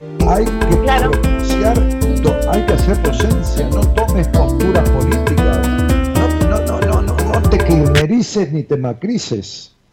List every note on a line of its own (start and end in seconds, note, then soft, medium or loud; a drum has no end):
0.00 0.22 D#3 medium
0.00 0.22 D4 medium
0.00 0.22 F4 medium
0.00 0.21 G4 loud
0.00 0.22 A#4 medium
0.20 0.56 F1 loud
0.20 0.84 F3 loud
0.20 0.57 E4 loud
0.20 0.84 E4 loud
0.20 0.58 G4 medium
0.20 0.85 G4 loud
0.20 0.28 G#4 loud
0.20 0.58 A4 loud
0.20 kick loud
0.20 low conga medium
0.20 shaker medium
0.28 0.88 A4 loud
0.35 shaker medium
0.46 1.26 A3 medium
0.46 low bongo soft
0.46 shaker medium
0.61 0.84 F1 loud
0.61 0.68 E4 medium
0.61 0.68 G4 medium
0.61 0.69 A4 medium
0.61 cross-stick loud
0.61 low bongo medium
0.61 shaker soft
0.72 kick loud
0.72 high bongo medium
0.72 shaker medium
0.87 1.10 G1 loud
0.87 shaker medium
0.97 1.41 F3 medium
0.97 1.41 E4 medium
0.97 1.41 G4 medium
0.97 1.42 C5 medium
0.97 cross-stick medium
0.97 shaker loud
1.13 1.22 A1 medium
1.13 cross-stick loud
1.13 shaker medium
1.24 1.37 F1 loud
1.24 1.48 C4 loud
1.24 1.61 E4 medium
1.24 1.61 G4 medium
1.24 1.61 A4 loud
1.24 kick loud
1.24 low conga medium
1.24 shaker medium
1.39 1.62 G1 medium
1.39 shaker medium
1.49 2.01 F3 medium
1.49 2.30 C4 loud
1.49 2.01 E4 medium
1.49 2.02 G4 medium
1.49 2.02 A4 medium
1.49 low bongo medium
1.49 shaker medium
1.64 1.97 A1 medium
1.64 1.72 E4 medium
1.64 1.72 G4 medium
1.64 1.72 A4 medium
1.64 shaker medium
1.75 kick loud
1.75 high bongo medium
1.75 shaker medium
1.91 shaker medium
2.01 2.24 A#1 loud
2.01 2.53 A#2 medium
2.01 2.53 A3 medium
2.01 2.54 C4 medium
2.01 2.09 C#4 medium
2.01 2.11 D4 medium
2.01 2.11 A4 medium
2.01 2.12 C5 medium
2.01 low conga medium
2.01 shaker loud
2.09 2.57 D4 medium
2.16 shaker medium
2.27 2.63 A#1 loud
2.27 2.64 D4 medium
2.27 2.54 D4 loud
2.27 2.65 A4 medium
2.27 2.65 C5 loud
2.27 kick loud
2.27 low conga medium
2.27 shaker medium
2.42 shaker medium
2.53 2.67 F4 loud
2.53 low bongo medium
2.53 shaker medium
2.67 2.91 A#1 medium
2.67 2.98 A#2 medium
2.67 2.98 A3 medium
2.67 2.99 C4 medium
2.67 2.75 D4 medium
2.67 3.42 F4 loud
2.67 2.99 F4 medium
2.67 2.75 A4 medium
2.67 2.76 C5 medium
2.67 cross-stick loud
2.67 low bongo medium
2.67 shaker soft
2.79 kick loud
2.79 high bongo medium
2.79 shaker medium
2.94 3.17 A1 medium
2.94 shaker medium
3.04 3.48 A#2 medium
3.04 3.48 A3 medium
3.04 3.48 C4 medium
3.04 3.49 E5 medium
3.04 cross-stick medium
3.04 shaker loud
3.20 3.29 C2 medium
3.20 cross-stick loud
3.20 shaker medium
3.31 3.44 A#1 loud
3.31 3.68 D4 medium
3.31 3.68 A4 medium
3.31 3.68 C5 loud
3.31 kick loud
3.31 low conga medium
3.31 shaker medium
3.46 3.69 A1 medium
3.46 shaker medium
3.56 4.20 A#2 loud
3.56 4.20 A3 medium
3.56 4.21 C4 medium
3.56 4.21 D4 loud
3.56 low bongo medium
3.56 shaker medium
3.71 3.81 A#1 loud
3.71 3.79 D4 medium
3.71 3.79 A4 medium
3.71 3.79 C5 medium
3.71 shaker medium
3.82 4.05 C2 medium
3.82 kick loud
3.82 high bongo medium
3.82 shaker medium
3.98 cross-stick loud
3.98 shaker medium
4.08 4.31 A#1 loud
4.08 4.18 D4 medium
4.08 4.18 A4 medium
4.08 4.18 C5 medium
4.08 low conga medium
4.08 shaker loud
4.23 shaker medium
4.33 4.70 C2 loud
4.33 4.98 C3 loud
4.33 4.98 B3 loud
4.33 4.98 D4 loud
4.33 4.71 E4 loud
4.33 4.99 E4 loud
4.33 4.71 B4 medium
4.33 4.72 D5 loud
4.33 kick loud
4.33 low conga medium
4.33 shaker medium
4.49 shaker medium
4.60 5.40 A3 loud
4.60 low bongo medium
4.60 shaker medium
4.75 4.98 C2 loud
4.75 4.82 E4 medium
4.75 4.82 B4 medium
4.75 4.82 D5 medium
4.75 cross-stick loud
4.75 low bongo medium
4.75 shaker soft
4.86 kick loud
4.86 high bongo medium
4.86 shaker medium
5.01 5.24 D2 loud
5.01 shaker medium
5.11 5.54 C3 medium
5.11 5.55 B3 medium
5.11 5.55 D4 medium
5.11 5.56 E4 medium
5.11 cross-stick medium
5.11 shaker loud
5.27 5.36 E2 medium
5.27 cross-stick loud
5.27 shaker medium
5.37 5.51 B1 loud
5.37 5.62 B3 loud
5.37 5.75 E4 loud
5.37 5.75 B4 medium
5.37 5.75 D5 loud
5.37 kick loud
5.37 low conga medium
5.37 shaker medium
5.53 5.75 C2 loud
5.53 shaker medium
5.63 6.15 C3 medium
5.63 5.88 B3 loud
5.63 6.15 B3 medium
5.63 6.14 D4 medium
5.63 5.72 D#4 medium
5.63 low bongo medium
5.63 shaker medium
5.71 6.19 E4 medium
5.78 6.11 D2 medium
5.78 5.86 E4 medium
5.78 5.86 B4 medium
5.78 5.86 D5 medium
5.78 shaker medium
5.89 6.16 C4 loud
5.89 kick loud
5.89 high bongo medium
5.89 shaker medium
6.04 shaker soft
6.14 6.38 D#2 loud
6.14 6.67 D#3 medium
6.14 6.67 D4 medium
6.14 6.42 D#4 loud
6.14 6.25 F4 medium
6.14 6.67 F4 medium
6.14 6.25 G4 medium
6.14 6.68 G4 medium
6.14 6.25 D5 medium
6.14 low conga medium
6.14 shaker loud
6.30 shaker medium
6.41 6.77 D#2 loud
6.41 7.92 D4 loud
6.41 6.78 F4 medium
6.41 6.78 G4 medium
6.41 6.78 D5 loud
6.41 kick loud
6.41 low conga medium
6.41 shaker medium
6.56 shaker medium
6.67 low bongo medium
6.67 shaker medium
6.81 7.05 D#2 loud
6.81 7.12 D#3 medium
6.81 7.12 D4 medium
6.81 6.89 F4 medium
6.81 7.13 F4 medium
6.81 6.89 G4 medium
6.81 7.13 A4 medium
6.81 6.89 D5 medium
6.81 cross-stick medium
6.81 low bongo medium
6.81 shaker soft
6.92 kick medium
6.92 high bongo medium
6.92 shaker medium
7.08 7.30 D2 loud
7.08 shaker medium
7.18 7.61 D#3 loud
7.18 7.62 D4 medium
7.18 7.62 F4 medium
7.18 7.27 G#4 medium
7.18 cross-stick medium
7.18 shaker loud
7.26 7.66 A4 loud
7.34 7.43 D#2 medium
7.34 cross-stick loud
7.34 shaker medium
7.44 7.58 D2 loud
7.44 7.82 F4 loud
7.44 7.82 G4 medium
7.44 7.82 D5 loud
7.44 kick loud
7.44 low conga medium
7.44 shaker medium
7.60 7.82 C2 medium
7.60 cross-stick medium
7.60 shaker medium
7.70 8.02 D#3 medium
7.70 8.02 D4 medium
7.70 8.02 F4 medium
7.70 8.02 G4 loud
7.70 low bongo medium
7.70 shaker medium
7.85 7.95 D2 medium
7.85 7.92 F4 medium
7.85 7.93 G4 medium
7.85 7.93 D5 medium
7.85 shaker medium
7.96 8.02 D#2 medium
7.96 kick loud
7.96 clap loud
7.96 high bongo medium
7.96 shaker medium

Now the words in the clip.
hay que propiciar hay que hacer docencia, no tomes posturas políticas, no, no, no, no, no, no te kirnerices ni te macrices,